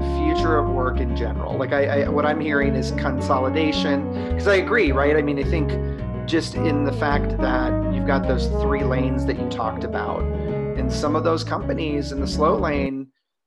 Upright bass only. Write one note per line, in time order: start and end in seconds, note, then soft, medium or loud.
0.00 0.29 C#2 medium
0.37 0.94 G#1 medium
0.94 1.41 C#2 loud
1.50 1.75 B2 medium
1.77 2.02 G#2 medium
2.06 2.53 F#2 medium
2.61 3.17 C#2 medium
3.17 3.65 F#2 medium
3.73 4.21 F#2 medium
4.30 4.78 E2 medium
4.86 5.44 D2 loud
5.42 5.90 C#2 loud
5.99 6.46 B1 medium
6.55 7.03 A1 loud
7.11 7.67 G1 loud
7.67 8.15 G#1 loud
8.23 8.71 C2 loud
8.79 9.27 C#2 loud
9.36 9.92 D#2 medium
9.92 10.16 E2 loud
10.20 10.45 D2 medium
10.48 10.73 C#2 medium
10.75 11.01 B1 medium
11.04 11.52 A1 medium
11.60 12.08 C#2 medium
12.17 12.29 D2 medium
12.32 12.55 D2 medium
12.58 12.71 D2 medium
12.74 12.87 D2 medium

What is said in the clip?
future of work in general like I, I what i'm hearing is consolidation because i agree right i mean i think just in the fact that you've got those three lanes that you talked about mm. and some of those companies in the slow lane